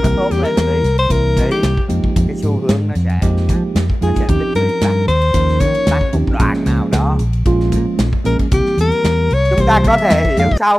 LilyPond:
<<
  \new Staff \with { instrumentName = "Soprano saxophone" } { \time 4/4 \key c \phrygian \tempo 4 = 113 bes'8 g'16 bes'4 c''16 bes'8. g'8. r8 | r2. r8 aes'8 | g'8 bes'4 c''4 des''4 r8 | r2. r8 bes'8 |
g'8 bes'4 des''8 c''8 e''4 f''8 | }
  \new Staff \with { instrumentName = "Tine electric piano" } { \time 4/4 \key c \phrygian <e g bes c' g'>4. r8 <e g bes c' e'>4 r8 <f aes bes ees' g'>8~ | <f aes bes ees' g'>4 r4 <f aes bes ees' g'>4 r8 <f aes bes ees' f'>8 | <f c' des' ees' g'>4. r8 <f bes des' ees' bes'>4 r8 <f c' des' ees' g'>8 | <f aes bes des' aes'>4. r8 <f aes bes des' f'>4 r8 <f aes bes des' aes'>8 |
<e g bes c' g'>4. r8 <e g bes c' g'>4 r8 <f aes bes ees' g'>8 | }
  \new Staff \with { instrumentName = "Fingered electric bass" } { \clef bass \time 4/4 \key c \phrygian c,16 r16 e,16 r16 e,8 c,8 c,8 c16 r16 c,16 r16 f,16 r16 | f,16 r16 aes,16 r16 aes,8 f,8 f,8 f16 r16 f,16 r16 f,16 r16 | ees,16 r16 g,16 r16 g,8 ees,8 ees,8 ees16 r16 ees,16 r16 ees,16 r16 | bes,,16 r16 des,16 r16 des,8 bes,,8 bes,,8 bes,16 r16 bes,,16 r16 bes,,16 r16 |
c,16 r16 e,16 r16 e,8 c,8 c,8 c16 r16 e,16 r16 f,16 r16 | }
  \new DrumStaff \with { instrumentName = "Drums" } \drummode { \time 4/4 <hhp bd cymr>8 <hhp cymr sn>16 cymr16 <hhp cymr sn>8 <hhp cymr sn>16 cymr16 <hhp bd cymr>8 <hhp bd cymr>16 cymr16 <hhp cymr sn>16 bd16 <hhp cymr>16 bd16 | <hhp bd cymr>8 <hhp cymr>8 <hhp cymr sn>8 <hhp cymr>16 cymr16 <hhp bd cymr>16 sn16 <hhp bd cymr>8 <hhp cymr sn>16 bd16 <hhp cymr>16 <bd cymr>16 | <hhp bd cymr>8 <hhp cymr sn>16 cymr16 <hhp cymr sn>8 <hhp cymr>16 cymr16 <hhp bd cymr>16 sn16 <hhp bd cymr>16 cymr16 <hhp cymr sn>16 bd16 <hhp cymr>16 bd16 | <hhp bd cymr>16 sn16 <hhp cymr sn>8 <hhp cymr sn>8 <hhp cymr>16 cymr16 <hhp bd cymr>16 sn16 <hhp bd cymr>8 <hhp cymr sn>16 bd16 <hhp cymr>16 <bd cymr>16 |
<hhp bd cymr>16 sn16 <hhp cymr>16 cymr16 <hhp cymr sn>8 <hhp cymr>16 cymr16 <hhp bd cymr>8 <hhp bd cymr>16 cymr16 <hhp cymr sn>16 bd16 <hhp cymr>16 bd16 | }
>>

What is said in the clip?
nó tốt lên tí, thì cái xu hướng nó sẽ nó sẽ tích lũy tăng. Tăng một đoạn nào đó chúng ta có thể hiểu sau